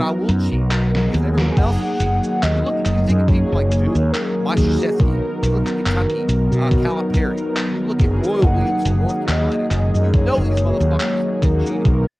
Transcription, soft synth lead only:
0, 0, Header, 1, 2, 480
1, 0, Start_track
1, 0, Key_signature, 6, "major"
1, 0, Tempo, 857143
1, 880, Time_signature, 4, 2, 24, 8
1, 6762, End_track
2, 0, Start_track
2, 0, Title_t, "Soft synth lead"
2, 0, Program_c, 0, 80
2, 0, Note_on_c, 0, 66, 89
2, 402, Note_off_c, 0, 66, 0
2, 846, Note_on_c, 0, 80, 83
2, 881, Note_on_c, 0, 78, 117
2, 890, Note_off_c, 0, 80, 0
2, 1358, Note_on_c, 0, 75, 108
2, 1366, Note_off_c, 0, 78, 0
2, 1594, Note_off_c, 0, 75, 0
2, 1598, Note_on_c, 0, 75, 104
2, 1836, Note_on_c, 0, 73, 105
2, 1844, Note_off_c, 0, 75, 0
2, 2066, Note_off_c, 0, 73, 0
2, 2070, Note_on_c, 0, 73, 100
2, 2306, Note_on_c, 0, 70, 96
2, 2315, Note_off_c, 0, 73, 0
2, 2550, Note_on_c, 0, 68, 88
2, 2558, Note_off_c, 0, 70, 0
2, 2794, Note_on_c, 0, 70, 92
2, 2803, Note_off_c, 0, 68, 0
2, 4237, Note_off_c, 0, 70, 0
2, 4719, Note_on_c, 0, 78, 114
2, 5177, Note_off_c, 0, 78, 0
2, 5201, Note_on_c, 0, 75, 110
2, 5424, Note_off_c, 0, 75, 0
2, 5436, Note_on_c, 0, 75, 98
2, 5661, Note_off_c, 0, 75, 0
2, 5679, Note_on_c, 0, 73, 108
2, 6407, Note_on_c, 0, 70, 89
2, 6416, Note_off_c, 0, 73, 0
2, 6762, Note_off_c, 0, 70, 0
2, 6762, End_track
0, 0, End_of_file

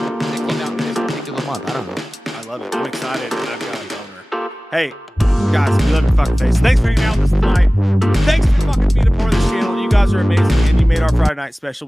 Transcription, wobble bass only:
0, 0, Header, 1, 2, 480
1, 0, Start_track
1, 0, Key_signature, -2, "minor"
1, 0, Tempo, 588235
1, 408, Time_signature, 4, 2, 24, 8
1, 9212, End_track
2, 0, Start_track
2, 0, Title_t, "Wobble bass"
2, 0, Program_c, 0, 39
2, 0, Note_on_c, 0, 38, 94
2, 150, Note_off_c, 0, 38, 0
2, 167, Note_on_c, 0, 38, 99
2, 391, Note_off_c, 0, 38, 0
2, 405, Note_on_c, 0, 31, 94
2, 870, Note_off_c, 0, 31, 0
2, 887, Note_on_c, 0, 34, 98
2, 1003, Note_off_c, 0, 34, 0
2, 1025, Note_on_c, 0, 31, 99
2, 1243, Note_off_c, 0, 31, 0
2, 1265, Note_on_c, 0, 31, 98
2, 1591, Note_off_c, 0, 31, 0
2, 2087, Note_on_c, 0, 31, 97
2, 2551, Note_off_c, 0, 31, 0
2, 2568, Note_on_c, 0, 34, 98
2, 2791, Note_off_c, 0, 34, 0
2, 2807, Note_on_c, 0, 34, 100
2, 2923, Note_off_c, 0, 34, 0
2, 2945, Note_on_c, 0, 43, 95
2, 3031, Note_off_c, 0, 43, 0
2, 4246, Note_on_c, 0, 31, 96
2, 4362, Note_off_c, 0, 31, 0
2, 4386, Note_on_c, 0, 43, 99
2, 4712, Note_off_c, 0, 43, 0
2, 4727, Note_on_c, 0, 34, 101
2, 5431, Note_off_c, 0, 34, 0
2, 5445, Note_on_c, 0, 34, 100
2, 5802, Note_off_c, 0, 34, 0
2, 5826, Note_on_c, 0, 31, 101
2, 6152, Note_off_c, 0, 31, 0
2, 6166, Note_on_c, 0, 31, 98
2, 6282, Note_off_c, 0, 31, 0
2, 6307, Note_on_c, 0, 43, 99
2, 6632, Note_off_c, 0, 43, 0
2, 6650, Note_on_c, 0, 31, 99
2, 7112, Note_off_c, 0, 31, 0
2, 7127, Note_on_c, 0, 31, 97
2, 7351, Note_off_c, 0, 31, 0
2, 7366, Note_on_c, 0, 29, 97
2, 7722, Note_off_c, 0, 29, 0
2, 8086, Note_on_c, 0, 31, 97
2, 8202, Note_off_c, 0, 31, 0
2, 8224, Note_on_c, 0, 43, 95
2, 8551, Note_off_c, 0, 43, 0
2, 8568, Note_on_c, 0, 34, 102
2, 9212, Note_off_c, 0, 34, 0
2, 9212, End_track
0, 0, End_of_file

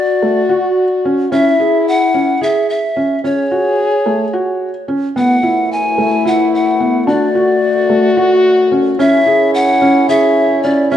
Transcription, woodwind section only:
0, 0, Header, 1, 2, 480
1, 0, Start_track
1, 0, Tempo, 547945
1, 1162, Time_signature, 7, 3, 24, 8
1, 9607, End_track
2, 0, Start_track
2, 0, Title_t, "Woodwind section"
2, 0, Program_c, 0, 71
2, 4526, Note_on_c, 0, 52, 57
2, 4527, Note_on_c, 0, 47, 55
2, 4528, Note_on_c, 0, 42, 61
2, 4530, Note_on_c, 0, 57, 66
2, 6186, Note_off_c, 0, 42, 0
2, 6186, Note_off_c, 0, 47, 0
2, 6186, Note_off_c, 0, 52, 0
2, 6203, Note_on_c, 0, 42, 66
2, 6203, Note_on_c, 0, 50, 66
2, 7852, Note_off_c, 0, 57, 0
2, 7865, Note_off_c, 0, 50, 0
2, 7875, Note_on_c, 0, 64, 77
2, 7877, Note_on_c, 0, 49, 67
2, 9607, Note_off_c, 0, 42, 0
2, 9607, Note_off_c, 0, 49, 0
2, 9607, Note_off_c, 0, 64, 0
2, 9607, End_track
0, 0, End_of_file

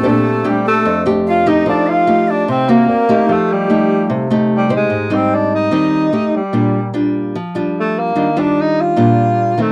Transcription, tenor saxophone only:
0, 0, Header, 1, 2, 480
1, 0, Start_track
1, 0, Tempo, 405680
1, 46, Time_signature, 4, 2, 24, 8
1, 11496, End_track
2, 0, Start_track
2, 0, Title_t, "Tenor saxophone"
2, 0, Program_c, 0, 66
2, 0, Note_on_c, 0, 57, 88
2, 580, Note_on_c, 0, 55, 82
2, 598, Note_off_c, 0, 57, 0
2, 792, Note_off_c, 0, 55, 0
2, 800, Note_on_c, 0, 57, 88
2, 1230, Note_off_c, 0, 57, 0
2, 1525, Note_on_c, 0, 65, 95
2, 1756, Note_on_c, 0, 63, 86
2, 1774, Note_off_c, 0, 65, 0
2, 1980, Note_off_c, 0, 63, 0
2, 1997, Note_on_c, 0, 62, 90
2, 2243, Note_on_c, 0, 65, 97
2, 2261, Note_off_c, 0, 62, 0
2, 2727, Note_on_c, 0, 62, 84
2, 2745, Note_off_c, 0, 65, 0
2, 2945, Note_off_c, 0, 62, 0
2, 2965, Note_on_c, 0, 60, 86
2, 3194, Note_on_c, 0, 58, 100
2, 3212, Note_off_c, 0, 60, 0
2, 3930, Note_on_c, 0, 57, 85
2, 3948, Note_off_c, 0, 58, 0
2, 4167, Note_on_c, 0, 55, 84
2, 4185, Note_off_c, 0, 57, 0
2, 5105, Note_off_c, 0, 55, 0
2, 5405, Note_on_c, 0, 55, 81
2, 5590, Note_off_c, 0, 55, 0
2, 5635, Note_on_c, 0, 56, 78
2, 6088, Note_on_c, 0, 60, 82
2, 6106, Note_off_c, 0, 56, 0
2, 6326, Note_on_c, 0, 62, 83
2, 6343, Note_off_c, 0, 60, 0
2, 6545, Note_off_c, 0, 62, 0
2, 6564, Note_on_c, 0, 63, 91
2, 7519, Note_on_c, 0, 55, 74
2, 7537, Note_off_c, 0, 63, 0
2, 8223, Note_off_c, 0, 55, 0
2, 9226, Note_on_c, 0, 57, 77
2, 9452, Note_on_c, 0, 58, 81
2, 9469, Note_off_c, 0, 57, 0
2, 9932, Note_on_c, 0, 62, 86
2, 9950, Note_off_c, 0, 58, 0
2, 10183, Note_on_c, 0, 63, 88
2, 10200, Note_off_c, 0, 62, 0
2, 10421, Note_on_c, 0, 65, 88
2, 10438, Note_off_c, 0, 63, 0
2, 11374, Note_on_c, 0, 57, 69
2, 11392, Note_off_c, 0, 65, 0
2, 11496, Note_off_c, 0, 57, 0
2, 11496, End_track
0, 0, End_of_file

